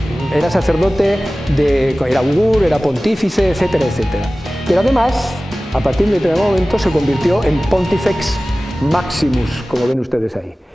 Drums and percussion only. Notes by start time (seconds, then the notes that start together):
0.19 ride
0.40 snare, ride
0.62 kick, ride
0.82 kick, ride
0.94 snare
1.05 snare, ride
1.25 snare, ride
1.47 kick, ride
1.68 kick, ride
1.90 ride
2.11 snare, ride
2.32 ride
2.54 kick, ride
2.66 snare
2.75 ride
2.96 snare, ride
3.17 ride
3.38 kick, ride
3.59 ride
3.81 snare, ride
4.02 kick, ride
4.24 kick, ride
4.36 snare
4.45 ride
4.66 snare, ride
4.88 kick, ride
5.09 kick, ride
5.30 ride
5.51 snare, ride
5.72 kick, ride
5.93 kick, ride
6.05 snare
6.15 ride
6.35 snare, ride
6.57 kick, ride
6.78 kick, crash
7.00 ride
7.21 snare, ride
7.42 kick, ride
7.63 kick, ride
7.75 snare
7.84 ride
8.06 snare, ride
8.27 kick, crash
8.49 kick
8.70 ride
8.91 snare, ride
9.12 ride
9.34 kick, ride
9.45 snare
9.54 snare, ride
9.75 snare, ride